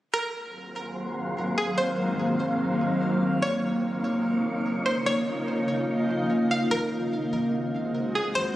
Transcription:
0, 0, Header, 1, 5, 480
1, 0, Start_track
1, 0, Tempo, 410959
1, 157, Time_signature, 4, 2, 24, 8
1, 9993, End_track
2, 0, Start_track
2, 0, Title_t, "Synth pluck"
2, 0, Program_c, 0, 84
2, 158, Note_on_c, 0, 70, 113
2, 1071, Note_off_c, 0, 70, 0
2, 1842, Note_on_c, 0, 68, 73
2, 2068, Note_off_c, 0, 68, 0
2, 2074, Note_on_c, 0, 72, 94
2, 2989, Note_off_c, 0, 72, 0
2, 3999, Note_on_c, 0, 73, 100
2, 4911, Note_off_c, 0, 73, 0
2, 5673, Note_on_c, 0, 72, 79
2, 5903, Note_off_c, 0, 72, 0
2, 5914, Note_on_c, 0, 73, 116
2, 7549, Note_off_c, 0, 73, 0
2, 7603, Note_on_c, 0, 77, 79
2, 7828, Note_off_c, 0, 77, 0
2, 7839, Note_on_c, 0, 70, 114
2, 8751, Note_off_c, 0, 70, 0
2, 9522, Note_on_c, 0, 68, 73
2, 9748, Note_off_c, 0, 68, 0
2, 9755, Note_on_c, 0, 72, 105
2, 9993, Note_off_c, 0, 72, 0
2, 9993, End_track
3, 0, Start_track
3, 0, Title_t, "Synth texture"
3, 0, Program_c, 1, 99
3, 158, Note_on_c, 1, 58, 78
3, 158, Note_on_c, 1, 65, 74
3, 158, Note_on_c, 1, 66, 76
3, 158, Note_on_c, 1, 68, 74
3, 158, Note_on_c, 1, 72, 88
3, 3959, Note_off_c, 1, 58, 0
3, 3959, Note_off_c, 1, 66, 0
3, 3959, Note_off_c, 1, 68, 0
3, 3959, Note_off_c, 1, 72, 0
3, 3998, Note_on_c, 1, 58, 80
3, 3998, Note_on_c, 1, 63, 74
3, 3998, Note_on_c, 1, 73, 89
3, 7791, Note_off_c, 1, 65, 0
3, 7799, Note_off_c, 1, 58, 0
3, 7799, Note_off_c, 1, 63, 0
3, 7799, Note_off_c, 1, 73, 0
3, 9993, End_track
4, 0, Start_track
4, 0, Title_t, "Ambient pad"
4, 0, Program_c, 2, 92
4, 157, Note_on_c, 2, 44, 78
4, 157, Note_on_c, 2, 51, 71
4, 157, Note_on_c, 2, 54, 68
4, 157, Note_on_c, 2, 58, 73
4, 157, Note_on_c, 2, 60, 70
4, 157, Note_on_c, 2, 77, 84
4, 3958, Note_off_c, 2, 51, 0
4, 3959, Note_off_c, 2, 44, 0
4, 3959, Note_off_c, 2, 54, 0
4, 3959, Note_off_c, 2, 60, 0
4, 3959, Note_off_c, 2, 77, 0
4, 3996, Note_on_c, 2, 65, 86
4, 3997, Note_on_c, 2, 49, 77
4, 3997, Note_on_c, 2, 63, 72
4, 7790, Note_off_c, 2, 58, 0
4, 7798, Note_off_c, 2, 49, 0
4, 7798, Note_off_c, 2, 63, 0
4, 7798, Note_off_c, 2, 65, 0
4, 7837, Note_on_c, 2, 56, 81
4, 7837, Note_on_c, 2, 60, 72
4, 7837, Note_on_c, 2, 66, 85
4, 9993, Note_off_c, 2, 56, 0
4, 9993, Note_off_c, 2, 60, 0
4, 9993, Note_off_c, 2, 66, 0
4, 9993, End_track
5, 0, Start_track
5, 0, Title_t, "808-style bass"
5, 0, Program_c, 3, 38
5, 7837, Note_on_c, 3, 32, 110
5, 8528, Note_off_c, 3, 32, 0
5, 8556, Note_on_c, 3, 32, 107
5, 9710, Note_off_c, 3, 32, 0
5, 9757, Note_on_c, 3, 32, 109
5, 9993, Note_off_c, 3, 32, 0
5, 9993, End_track
0, 0, End_of_file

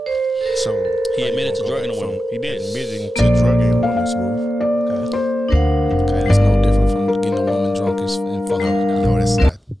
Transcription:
0, 0, Header, 1, 4, 480
1, 0, Start_track
1, 0, Key_signature, -2, "minor"
1, 0, Tempo, 779221
1, 36, Time_signature, 4, 2, 24, 8
1, 5847, End_track
2, 0, Start_track
2, 0, Title_t, "Felt piano"
2, 0, Program_c, 0, 0
2, 1963, Note_on_c, 0, 74, 91
2, 2327, Note_off_c, 0, 74, 0
2, 2357, Note_on_c, 0, 77, 72
2, 2433, Note_off_c, 0, 77, 0
2, 2443, Note_on_c, 0, 77, 76
2, 2807, Note_off_c, 0, 77, 0
2, 2836, Note_on_c, 0, 74, 79
2, 3160, Note_off_c, 0, 74, 0
2, 3162, Note_on_c, 0, 72, 79
2, 3375, Note_off_c, 0, 72, 0
2, 3882, Note_on_c, 0, 74, 104
2, 4334, Note_off_c, 0, 74, 0
2, 4364, Note_on_c, 0, 70, 86
2, 4496, Note_off_c, 0, 70, 0
2, 4512, Note_on_c, 0, 72, 78
2, 4598, Note_off_c, 0, 72, 0
2, 4605, Note_on_c, 0, 74, 84
2, 4817, Note_off_c, 0, 74, 0
2, 4847, Note_on_c, 0, 70, 82
2, 5209, Note_off_c, 0, 70, 0
2, 5234, Note_on_c, 0, 70, 75
2, 5311, Note_off_c, 0, 70, 0
2, 5847, End_track
3, 0, Start_track
3, 0, Title_t, "Vibraphone"
3, 0, Program_c, 1, 11
3, 0, Control_c, 1, 64, 127
3, 0, Note_on_c, 1, 74, 102
3, 39, Note_on_c, 1, 72, 90
3, 44, Control_c, 1, 64, 0
3, 74, Note_off_c, 1, 74, 0
3, 146, Control_c, 1, 64, 127
3, 252, Note_off_c, 1, 72, 0
3, 253, Note_on_c, 1, 69, 62
3, 280, Note_off_c, 1, 69, 0
3, 283, Note_on_c, 1, 70, 77
3, 503, Note_off_c, 1, 70, 0
3, 524, Note_on_c, 1, 69, 64
3, 1695, Note_off_c, 1, 69, 0
3, 1943, Note_on_c, 1, 58, 80
3, 1957, Note_on_c, 1, 69, 70
3, 1963, Control_c, 1, 64, 0
3, 1972, Note_on_c, 1, 72, 66
3, 1985, Note_on_c, 1, 74, 85
3, 2081, Control_c, 1, 64, 127
3, 2626, Note_off_c, 1, 58, 0
3, 2633, Note_off_c, 1, 69, 0
3, 2641, Note_off_c, 1, 72, 0
3, 2647, Note_off_c, 1, 74, 0
3, 3379, Note_on_c, 1, 62, 73
3, 3391, Note_on_c, 1, 70, 72
3, 3400, Note_on_c, 1, 72, 59
3, 3403, Control_c, 1, 64, 0
3, 3411, Note_on_c, 1, 77, 64
3, 3422, Note_on_c, 1, 78, 74
3, 3516, Control_c, 1, 64, 127
3, 3742, Note_off_c, 1, 62, 0
3, 3748, Note_off_c, 1, 70, 0
3, 3752, Note_off_c, 1, 72, 0
3, 3758, Note_off_c, 1, 77, 0
3, 3763, Note_off_c, 1, 78, 0
3, 3856, Note_on_c, 1, 55, 70
3, 3869, Note_on_c, 1, 62, 62
3, 3885, Control_c, 1, 64, 0
3, 3886, Note_on_c, 1, 70, 75
3, 3899, Note_on_c, 1, 77, 79
3, 3983, Control_c, 1, 64, 127
3, 4543, Note_off_c, 1, 55, 0
3, 4549, Note_off_c, 1, 62, 0
3, 4558, Note_off_c, 1, 70, 0
3, 4564, Note_off_c, 1, 77, 0
3, 5297, Note_on_c, 1, 55, 68
3, 5313, Note_on_c, 1, 62, 63
3, 5329, Note_on_c, 1, 70, 64
3, 5341, Note_on_c, 1, 77, 77
3, 5661, Note_off_c, 1, 55, 0
3, 5669, Note_off_c, 1, 62, 0
3, 5676, Note_off_c, 1, 70, 0
3, 5683, Note_off_c, 1, 77, 0
3, 5780, Note_on_c, 1, 60, 90
3, 5791, Note_on_c, 1, 70, 85
3, 5800, Note_on_c, 1, 74, 86
3, 5803, Control_c, 1, 64, 0
3, 5809, Note_on_c, 1, 76, 80
3, 5823, Note_on_c, 1, 81, 98
3, 5847, Note_off_c, 1, 60, 0
3, 5847, Note_off_c, 1, 70, 0
3, 5847, Note_off_c, 1, 74, 0
3, 5847, Note_off_c, 1, 76, 0
3, 5847, Note_off_c, 1, 81, 0
3, 5847, End_track
4, 0, Start_track
4, 0, Title_t, "Upright bass"
4, 0, Program_c, 2, 32
4, 1961, Note_on_c, 2, 34, 110
4, 2305, Note_off_c, 2, 34, 0
4, 3401, Note_on_c, 2, 38, 105
4, 3612, Note_off_c, 2, 38, 0
4, 3639, Note_on_c, 2, 29, 89
4, 3850, Note_off_c, 2, 29, 0
4, 3880, Note_on_c, 2, 31, 111
4, 4225, Note_off_c, 2, 31, 0
4, 5563, Note_on_c, 2, 34, 87
4, 5773, Note_off_c, 2, 34, 0
4, 5800, Note_on_c, 2, 36, 112
4, 5847, Note_off_c, 2, 36, 0
4, 5847, End_track
0, 0, End_of_file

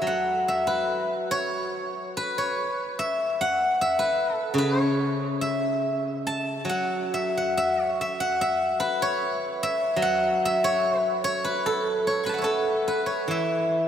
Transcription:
0, 0, Header, 1, 2, 480
1, 0, Start_track
1, 0, Tempo, 837989
1, 33, Time_signature, 2, 2, 24, 8
1, 1472, Tempo, 801068
1, 2912, Tempo, 859599
1, 4352, Tempo, 811908
1, 6752, Tempo, 851064
1, 8030, End_track
2, 0, Start_track
2, 0, Title_t, "Guzheng"
2, 0, Program_c, 0, 107
2, 0, Note_on_c, 0, 69, 54
2, 0, Note_on_c, 0, 71, 55
2, 0, Note_on_c, 0, 73, 59
2, 0, Note_on_c, 0, 76, 61
2, 9, Note_on_c, 0, 54, 43
2, 39, Note_on_c, 0, 78, 64
2, 274, Note_off_c, 0, 76, 0
2, 277, Note_on_c, 0, 76, 63
2, 381, Note_off_c, 0, 71, 0
2, 383, Note_on_c, 0, 71, 64
2, 525, Note_off_c, 0, 73, 0
2, 750, Note_on_c, 0, 73, 77
2, 805, Note_off_c, 0, 69, 0
2, 958, Note_off_c, 0, 78, 0
2, 1240, Note_off_c, 0, 71, 0
2, 1242, Note_on_c, 0, 71, 72
2, 1263, Note_off_c, 0, 76, 0
2, 1361, Note_off_c, 0, 73, 0
2, 1363, Note_on_c, 0, 73, 72
2, 1461, Note_off_c, 0, 54, 0
2, 1723, Note_on_c, 0, 76, 77
2, 1975, Note_on_c, 0, 78, 83
2, 2215, Note_off_c, 0, 76, 0
2, 2217, Note_on_c, 0, 76, 72
2, 2320, Note_off_c, 0, 71, 0
2, 2322, Note_on_c, 0, 71, 70
2, 2501, Note_off_c, 0, 73, 0
2, 2532, Note_off_c, 0, 71, 0
2, 2532, Note_on_c, 0, 69, 70
2, 2651, Note_on_c, 0, 49, 51
2, 2678, Note_on_c, 0, 71, 81
2, 2816, Note_off_c, 0, 71, 0
2, 2816, Note_on_c, 0, 73, 81
2, 2934, Note_off_c, 0, 78, 0
2, 3155, Note_off_c, 0, 76, 0
2, 3158, Note_on_c, 0, 76, 74
2, 3505, Note_off_c, 0, 69, 0
2, 3634, Note_on_c, 0, 81, 70
2, 3758, Note_off_c, 0, 73, 0
2, 3847, Note_on_c, 0, 54, 45
2, 3855, Note_off_c, 0, 49, 0
2, 3873, Note_on_c, 0, 78, 63
2, 4119, Note_off_c, 0, 76, 0
2, 4121, Note_on_c, 0, 76, 67
2, 4251, Note_off_c, 0, 78, 0
2, 4253, Note_on_c, 0, 78, 70
2, 4363, Note_off_c, 0, 76, 0
2, 4365, Note_on_c, 0, 76, 75
2, 4449, Note_off_c, 0, 81, 0
2, 4519, Note_off_c, 0, 76, 0
2, 4519, Note_on_c, 0, 73, 75
2, 4620, Note_off_c, 0, 73, 0
2, 4623, Note_on_c, 0, 76, 71
2, 4734, Note_off_c, 0, 78, 0
2, 4736, Note_on_c, 0, 78, 74
2, 4858, Note_off_c, 0, 76, 0
2, 4860, Note_on_c, 0, 76, 72
2, 5088, Note_on_c, 0, 71, 73
2, 5221, Note_on_c, 0, 73, 76
2, 5314, Note_off_c, 0, 54, 0
2, 5578, Note_off_c, 0, 76, 0
2, 5580, Note_on_c, 0, 76, 81
2, 5685, Note_off_c, 0, 78, 0
2, 5778, Note_on_c, 0, 54, 57
2, 5813, Note_on_c, 0, 78, 86
2, 6065, Note_off_c, 0, 76, 0
2, 6068, Note_on_c, 0, 76, 84
2, 6176, Note_off_c, 0, 73, 0
2, 6178, Note_on_c, 0, 73, 80
2, 6298, Note_off_c, 0, 71, 0
2, 6385, Note_off_c, 0, 73, 0
2, 6385, Note_on_c, 0, 71, 80
2, 6531, Note_off_c, 0, 71, 0
2, 6533, Note_on_c, 0, 73, 79
2, 6653, Note_on_c, 0, 71, 69
2, 6761, Note_off_c, 0, 78, 0
2, 6779, Note_on_c, 0, 69, 69
2, 7009, Note_off_c, 0, 73, 0
2, 7011, Note_on_c, 0, 73, 61
2, 7070, Note_off_c, 0, 76, 0
2, 7103, Note_on_c, 0, 85, 26
2, 7110, Note_on_c, 0, 83, 27
2, 7117, Note_off_c, 0, 71, 0
2, 7119, Note_on_c, 0, 71, 59
2, 7135, Note_on_c, 0, 81, 30
2, 7161, Note_on_c, 0, 78, 31
2, 7188, Note_on_c, 0, 76, 35
2, 7204, Note_off_c, 0, 73, 0
2, 7206, Note_on_c, 0, 73, 38
2, 7213, Note_off_c, 0, 54, 0
2, 7214, Note_off_c, 0, 71, 0
2, 7216, Note_on_c, 0, 71, 38
2, 7217, Note_off_c, 0, 69, 0
2, 7219, Note_on_c, 0, 69, 60
2, 7463, Note_off_c, 0, 71, 0
2, 7465, Note_on_c, 0, 71, 57
2, 7568, Note_off_c, 0, 73, 0
2, 7570, Note_on_c, 0, 73, 56
2, 7691, Note_on_c, 0, 52, 45
2, 7706, Note_off_c, 0, 76, 0
2, 7708, Note_on_c, 0, 76, 64
2, 7813, Note_off_c, 0, 85, 0
2, 7872, Note_off_c, 0, 83, 0
2, 7952, Note_off_c, 0, 81, 0
2, 8030, Note_off_c, 0, 52, 0
2, 8030, Note_off_c, 0, 69, 0
2, 8030, Note_off_c, 0, 71, 0
2, 8030, Note_off_c, 0, 73, 0
2, 8030, Note_off_c, 0, 76, 0
2, 8030, Note_off_c, 0, 78, 0
2, 8030, End_track
0, 0, End_of_file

